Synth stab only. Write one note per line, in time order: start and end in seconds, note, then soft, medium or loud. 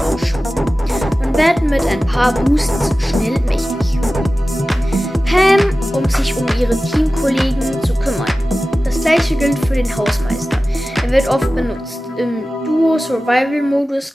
1.34 1.45 G3 medium
1.34 1.45 B3 medium
1.34 1.45 E4 loud
3.13 3.24 G3 medium
3.13 3.24 B3 medium
3.13 3.24 E4 medium
4.92 5.03 G3 medium
4.92 5.03 B3 medium
4.92 5.03 E4 loud
6.72 6.82 G3 medium
6.72 6.82 B3 medium
6.72 6.82 E4 medium
8.51 8.61 G3 medium
8.51 8.61 B3 medium
8.51 8.61 E4 loud
10.30 10.40 G3 medium
10.30 10.40 B3 medium
10.30 10.40 E4 medium
11.42 11.59 G3 medium
11.42 11.59 B3 medium
11.42 11.59 E4 loud